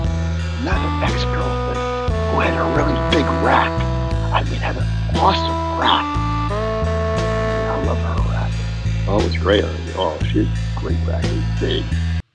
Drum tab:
RD |xxxxxxxxxxxx|xxxxxxxxxxxx|xxxxxxxxxxxx|
SD |---o-----o--|---o-----o--|---o-----o--|
BD |o-o---o-o---|o-----o-----|o-----o-----|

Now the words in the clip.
another ex-girlfriend who had a really big rack. I mean, had an awesome rack. I mean, I love her rack. Oh, it was great. Oh, she had a great rack. It was big.